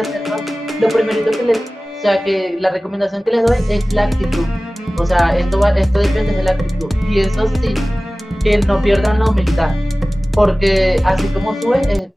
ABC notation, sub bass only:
X:1
M:4/4
L:1/16
Q:"Swing 16ths" 1/4=140
K:Dphr
V:1 name="Sub bass" clef=bass
z16 | z16 | D,,,8- D,,,2 z4 F,,,2- | F,,,3 C,,4- C,, A,,, D,,,6 z |
D,,,8- D,,,2 z4 F,,,2- | F,,,3 C,,4- C,, A,,, D,,,3 E,,,4 | D,,,8- D,,,2 z4 F,,,2 |]